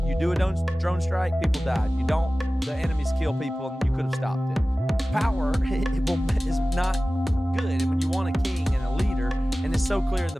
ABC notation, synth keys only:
X:1
M:4/4
L:1/8
Q:1/4=139
K:Flyd
V:1 name="Synth keys"
[E,e] E, E,2 E,2 e E, | C C C2 C2 e C | C C C2 C2 e C | C C C2 C2 f C |
C C C2 C2 f C | C C C2 C2 f C |]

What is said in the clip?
You do a drone strike, people die. You don't, the enemies kill people, and you could have stopped it. Power it will, is not good. And when you want a king and a leader, and it's so clear in the